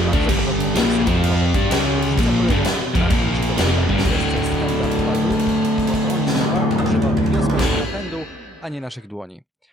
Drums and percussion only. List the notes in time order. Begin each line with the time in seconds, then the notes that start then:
0.13 kick, crash
0.29 kick, crash
0.60 crash
0.76 snare, crash
1.07 kick, crash
1.24 crash
1.54 kick, crash
1.71 snare, crash
2.02 crash
2.18 kick, crash
2.49 kick, crash
2.65 snare, crash
2.95 kick, crash
3.10 kick, crash
3.42 crash
3.58 snare, crash
3.89 kick
3.98 snare
4.05 kick, crash
4.37 kick, crash
4.46 crash
4.53 kick, crash
4.68 crash
4.83 kick, crash
4.91 crash
4.99 kick, crash
5.15 crash
5.31 kick, crash
5.39 crash
5.47 kick, crash
5.65 crash
5.78 kick, crash
5.87 crash
5.94 kick, crash
6.10 crash
6.27 snare
6.34 snare
6.41 high tom
6.56 high tom
6.71 high tom
6.78 mid tom
6.86 mid tom
7.02 mid tom
7.17 mid tom
7.26 mid tom
7.34 floor tom
7.50 floor tom
7.59 kick, snare, crash